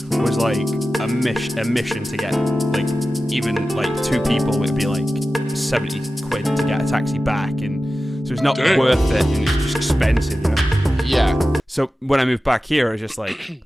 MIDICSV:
0, 0, Header, 1, 4, 480
1, 0, Start_track
1, 0, Key_signature, -1, "minor"
1, 0, Tempo, 550459
1, 105, Time_signature, 4, 2, 24, 8
1, 10115, End_track
2, 0, Start_track
2, 0, Title_t, "Tine electric piano"
2, 0, Program_c, 0, 4
2, 0, Control_c, 0, 64, 127
2, 93, Note_on_c, 0, 50, 70
2, 99, Note_on_c, 0, 57, 63
2, 103, Note_on_c, 0, 60, 64
2, 106, Note_on_c, 0, 64, 66
2, 111, Note_on_c, 0, 65, 66
2, 115, Control_c, 0, 64, 0
2, 115, Note_on_c, 0, 66, 62
2, 169, Note_off_c, 0, 66, 0
2, 172, Note_on_c, 0, 67, 81
2, 262, Control_c, 0, 64, 127
2, 1984, Note_off_c, 0, 50, 0
2, 1987, Note_off_c, 0, 57, 0
2, 1989, Note_off_c, 0, 60, 0
2, 1991, Note_off_c, 0, 64, 0
2, 1993, Note_off_c, 0, 65, 0
2, 2015, Note_on_c, 0, 50, 73
2, 2019, Note_on_c, 0, 57, 68
2, 2023, Note_off_c, 0, 67, 0
2, 2024, Note_on_c, 0, 60, 67
2, 2028, Note_on_c, 0, 64, 67
2, 2032, Note_on_c, 0, 65, 66
2, 2036, Note_on_c, 0, 69, 78
2, 2967, Note_off_c, 0, 64, 0
2, 2969, Note_off_c, 0, 65, 0
2, 2971, Note_off_c, 0, 69, 0
2, 2984, Note_on_c, 0, 65, 60
2, 3213, Note_off_c, 0, 65, 0
2, 3226, Note_on_c, 0, 67, 68
2, 3344, Note_off_c, 0, 67, 0
2, 3352, Note_on_c, 0, 69, 72
2, 3460, Note_off_c, 0, 69, 0
2, 3467, Note_on_c, 0, 72, 65
2, 3584, Note_off_c, 0, 72, 0
2, 3593, Note_on_c, 0, 74, 65
2, 3666, Note_off_c, 0, 50, 0
2, 3668, Note_off_c, 0, 57, 0
2, 3671, Note_off_c, 0, 60, 0
2, 3697, Note_on_c, 0, 50, 72
2, 3705, Note_on_c, 0, 57, 67
2, 3712, Note_on_c, 0, 58, 53
2, 3715, Control_c, 0, 64, 0
2, 3719, Note_on_c, 0, 67, 78
2, 3767, Note_off_c, 0, 58, 0
2, 3768, Note_on_c, 0, 61, 68
2, 3819, Note_off_c, 0, 74, 0
2, 3865, Control_c, 0, 64, 127
2, 5586, Note_off_c, 0, 50, 0
2, 5590, Note_off_c, 0, 57, 0
2, 5597, Note_off_c, 0, 67, 0
2, 5615, Note_on_c, 0, 50, 72
2, 5619, Note_off_c, 0, 61, 0
2, 5623, Note_on_c, 0, 57, 67
2, 5630, Note_on_c, 0, 61, 68
2, 5637, Note_on_c, 0, 69, 79
2, 7277, Note_off_c, 0, 69, 0
2, 7306, Note_on_c, 0, 76, 61
2, 7505, Note_off_c, 0, 50, 0
2, 7509, Note_off_c, 0, 57, 0
2, 7512, Note_off_c, 0, 61, 0
2, 7533, Note_off_c, 0, 76, 0
2, 7546, Note_on_c, 0, 73, 70
2, 7664, Note_off_c, 0, 73, 0
2, 7672, Note_on_c, 0, 70, 67
2, 7775, Note_on_c, 0, 50, 75
2, 7780, Note_on_c, 0, 60, 72
2, 7784, Note_on_c, 0, 64, 72
2, 7790, Note_on_c, 0, 65, 70
2, 7795, Control_c, 0, 64, 0
2, 7796, Note_on_c, 0, 67, 81
2, 7899, Note_off_c, 0, 70, 0
2, 7959, Control_c, 0, 64, 127
2, 9665, Note_off_c, 0, 50, 0
2, 9667, Note_off_c, 0, 60, 0
2, 9670, Note_off_c, 0, 64, 0
2, 9673, Note_off_c, 0, 65, 0
2, 9676, Note_off_c, 0, 67, 0
2, 9695, Note_on_c, 0, 50, 77
2, 9701, Note_on_c, 0, 60, 71
2, 9705, Note_on_c, 0, 64, 71
2, 9711, Note_on_c, 0, 65, 72
2, 9716, Note_on_c, 0, 67, 86
2, 10115, Note_off_c, 0, 50, 0
2, 10115, Note_off_c, 0, 60, 0
2, 10115, Note_off_c, 0, 64, 0
2, 10115, Note_off_c, 0, 65, 0
2, 10115, Note_off_c, 0, 67, 0
2, 10115, End_track
3, 0, Start_track
3, 0, Title_t, "Log drum bass"
3, 0, Program_c, 1, 39
3, 7784, Note_on_c, 1, 38, 100
3, 7989, Note_off_c, 1, 38, 0
3, 8026, Note_on_c, 1, 38, 102
3, 8390, Note_on_c, 1, 33, 87
3, 8403, Note_off_c, 1, 38, 0
3, 8594, Note_off_c, 1, 33, 0
3, 8630, Note_on_c, 1, 36, 91
3, 8728, Note_off_c, 1, 36, 0
3, 8746, Note_on_c, 1, 38, 96
3, 9056, Note_off_c, 1, 38, 0
3, 9109, Note_on_c, 1, 38, 91
3, 9412, Note_off_c, 1, 38, 0
3, 9464, Note_on_c, 1, 36, 98
3, 9668, Note_off_c, 1, 36, 0
3, 9704, Note_on_c, 1, 38, 100
3, 9908, Note_off_c, 1, 38, 0
3, 9943, Note_on_c, 1, 38, 99
3, 10115, Note_off_c, 1, 38, 0
3, 10115, End_track
4, 0, Start_track
4, 0, Title_t, "Drums"
4, 104, Note_on_c, 9, 82, 72
4, 191, Note_off_c, 9, 82, 0
4, 229, Note_on_c, 9, 82, 53
4, 316, Note_off_c, 9, 82, 0
4, 347, Note_on_c, 9, 82, 101
4, 435, Note_off_c, 9, 82, 0
4, 470, Note_on_c, 9, 82, 55
4, 557, Note_off_c, 9, 82, 0
4, 587, Note_on_c, 9, 82, 67
4, 674, Note_off_c, 9, 82, 0
4, 710, Note_on_c, 9, 82, 52
4, 797, Note_off_c, 9, 82, 0
4, 825, Note_on_c, 9, 37, 104
4, 826, Note_on_c, 9, 82, 84
4, 913, Note_off_c, 9, 37, 0
4, 914, Note_off_c, 9, 82, 0
4, 948, Note_on_c, 9, 82, 57
4, 1035, Note_off_c, 9, 82, 0
4, 1064, Note_on_c, 9, 82, 69
4, 1151, Note_off_c, 9, 82, 0
4, 1187, Note_on_c, 9, 37, 87
4, 1275, Note_off_c, 9, 37, 0
4, 1304, Note_on_c, 9, 82, 88
4, 1391, Note_off_c, 9, 82, 0
4, 1428, Note_on_c, 9, 82, 48
4, 1515, Note_off_c, 9, 82, 0
4, 1543, Note_on_c, 9, 82, 74
4, 1630, Note_off_c, 9, 82, 0
4, 1667, Note_on_c, 9, 37, 89
4, 1674, Note_on_c, 9, 82, 51
4, 1754, Note_off_c, 9, 37, 0
4, 1761, Note_off_c, 9, 82, 0
4, 1787, Note_on_c, 9, 82, 86
4, 1874, Note_off_c, 9, 82, 0
4, 1909, Note_on_c, 9, 37, 82
4, 1910, Note_on_c, 9, 82, 50
4, 1996, Note_off_c, 9, 37, 0
4, 1998, Note_off_c, 9, 82, 0
4, 2026, Note_on_c, 9, 82, 76
4, 2113, Note_off_c, 9, 82, 0
4, 2151, Note_on_c, 9, 82, 52
4, 2238, Note_off_c, 9, 82, 0
4, 2270, Note_on_c, 9, 82, 101
4, 2357, Note_off_c, 9, 82, 0
4, 2390, Note_on_c, 9, 37, 90
4, 2392, Note_on_c, 9, 82, 53
4, 2477, Note_off_c, 9, 37, 0
4, 2479, Note_off_c, 9, 82, 0
4, 2508, Note_on_c, 9, 82, 70
4, 2595, Note_off_c, 9, 82, 0
4, 2629, Note_on_c, 9, 82, 54
4, 2717, Note_off_c, 9, 82, 0
4, 2747, Note_on_c, 9, 82, 81
4, 2835, Note_off_c, 9, 82, 0
4, 2869, Note_on_c, 9, 82, 54
4, 2957, Note_off_c, 9, 82, 0
4, 2986, Note_on_c, 9, 82, 70
4, 3073, Note_off_c, 9, 82, 0
4, 3108, Note_on_c, 9, 37, 85
4, 3195, Note_off_c, 9, 37, 0
4, 3225, Note_on_c, 9, 82, 89
4, 3312, Note_off_c, 9, 82, 0
4, 3349, Note_on_c, 9, 82, 48
4, 3350, Note_on_c, 9, 37, 101
4, 3436, Note_off_c, 9, 82, 0
4, 3437, Note_off_c, 9, 37, 0
4, 3463, Note_on_c, 9, 82, 73
4, 3550, Note_off_c, 9, 82, 0
4, 3594, Note_on_c, 9, 82, 47
4, 3681, Note_off_c, 9, 82, 0
4, 3706, Note_on_c, 9, 82, 90
4, 3793, Note_off_c, 9, 82, 0
4, 3829, Note_on_c, 9, 82, 49
4, 3917, Note_off_c, 9, 82, 0
4, 3945, Note_on_c, 9, 82, 76
4, 4033, Note_off_c, 9, 82, 0
4, 4070, Note_on_c, 9, 82, 52
4, 4157, Note_off_c, 9, 82, 0
4, 4189, Note_on_c, 9, 82, 107
4, 4276, Note_off_c, 9, 82, 0
4, 4311, Note_on_c, 9, 82, 54
4, 4398, Note_off_c, 9, 82, 0
4, 4426, Note_on_c, 9, 82, 67
4, 4514, Note_off_c, 9, 82, 0
4, 4549, Note_on_c, 9, 82, 52
4, 4637, Note_off_c, 9, 82, 0
4, 4666, Note_on_c, 9, 37, 103
4, 4667, Note_on_c, 9, 82, 85
4, 4753, Note_off_c, 9, 37, 0
4, 4754, Note_off_c, 9, 82, 0
4, 4788, Note_on_c, 9, 82, 55
4, 4876, Note_off_c, 9, 82, 0
4, 4904, Note_on_c, 9, 82, 69
4, 4991, Note_off_c, 9, 82, 0
4, 5027, Note_on_c, 9, 37, 89
4, 5114, Note_off_c, 9, 37, 0
4, 5144, Note_on_c, 9, 82, 88
4, 5232, Note_off_c, 9, 82, 0
4, 5269, Note_on_c, 9, 82, 50
4, 5356, Note_off_c, 9, 82, 0
4, 5383, Note_on_c, 9, 82, 74
4, 5471, Note_off_c, 9, 82, 0
4, 5507, Note_on_c, 9, 37, 87
4, 5514, Note_on_c, 9, 82, 51
4, 5595, Note_off_c, 9, 37, 0
4, 5601, Note_off_c, 9, 82, 0
4, 5626, Note_on_c, 9, 82, 89
4, 5713, Note_off_c, 9, 82, 0
4, 5748, Note_on_c, 9, 37, 80
4, 5750, Note_on_c, 9, 82, 49
4, 5835, Note_off_c, 9, 37, 0
4, 5837, Note_off_c, 9, 82, 0
4, 7784, Note_on_c, 9, 36, 119
4, 7784, Note_on_c, 9, 49, 91
4, 7784, Note_on_c, 9, 82, 77
4, 7871, Note_off_c, 9, 36, 0
4, 7871, Note_off_c, 9, 49, 0
4, 7871, Note_off_c, 9, 82, 0
4, 7908, Note_on_c, 9, 82, 56
4, 7995, Note_off_c, 9, 82, 0
4, 8027, Note_on_c, 9, 82, 111
4, 8114, Note_off_c, 9, 82, 0
4, 8151, Note_on_c, 9, 82, 53
4, 8238, Note_off_c, 9, 82, 0
4, 8262, Note_on_c, 9, 36, 93
4, 8264, Note_on_c, 9, 39, 94
4, 8266, Note_on_c, 9, 82, 73
4, 8349, Note_off_c, 9, 36, 0
4, 8351, Note_off_c, 9, 39, 0
4, 8353, Note_off_c, 9, 82, 0
4, 8389, Note_on_c, 9, 82, 54
4, 8476, Note_off_c, 9, 82, 0
4, 8504, Note_on_c, 9, 37, 104
4, 8505, Note_on_c, 9, 82, 89
4, 8592, Note_off_c, 9, 37, 0
4, 8593, Note_off_c, 9, 82, 0
4, 8628, Note_on_c, 9, 82, 58
4, 8715, Note_off_c, 9, 82, 0
4, 8743, Note_on_c, 9, 82, 76
4, 8746, Note_on_c, 9, 36, 109
4, 8830, Note_off_c, 9, 82, 0
4, 8833, Note_off_c, 9, 36, 0
4, 8866, Note_on_c, 9, 37, 86
4, 8953, Note_off_c, 9, 37, 0
4, 8984, Note_on_c, 9, 82, 89
4, 9071, Note_off_c, 9, 82, 0
4, 9107, Note_on_c, 9, 82, 49
4, 9195, Note_off_c, 9, 82, 0
4, 9222, Note_on_c, 9, 82, 76
4, 9224, Note_on_c, 9, 39, 92
4, 9225, Note_on_c, 9, 36, 80
4, 9309, Note_off_c, 9, 82, 0
4, 9312, Note_off_c, 9, 39, 0
4, 9313, Note_off_c, 9, 36, 0
4, 9345, Note_on_c, 9, 37, 90
4, 9351, Note_on_c, 9, 45, 94
4, 9352, Note_on_c, 9, 82, 48
4, 9433, Note_off_c, 9, 37, 0
4, 9438, Note_off_c, 9, 45, 0
4, 9439, Note_off_c, 9, 82, 0
4, 9464, Note_on_c, 9, 82, 88
4, 9552, Note_off_c, 9, 82, 0
4, 9586, Note_on_c, 9, 37, 86
4, 9588, Note_on_c, 9, 82, 50
4, 9673, Note_off_c, 9, 37, 0
4, 9675, Note_off_c, 9, 82, 0
4, 9703, Note_on_c, 9, 82, 76
4, 9704, Note_on_c, 9, 36, 114
4, 9790, Note_off_c, 9, 82, 0
4, 9791, Note_off_c, 9, 36, 0
4, 9828, Note_on_c, 9, 82, 54
4, 9916, Note_off_c, 9, 82, 0
4, 9948, Note_on_c, 9, 82, 106
4, 10035, Note_off_c, 9, 82, 0
4, 10070, Note_on_c, 9, 37, 94
4, 10072, Note_on_c, 9, 82, 58
4, 10115, Note_off_c, 9, 37, 0
4, 10115, Note_off_c, 9, 82, 0
4, 10115, End_track
0, 0, End_of_file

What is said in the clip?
was like a mish a mission to get like even like two people. It would be like seventy quid to get a taxi back, and so it's not Dang. worth it, and it's just expensive, you know. Yeah. So when I moved back here, I was just like,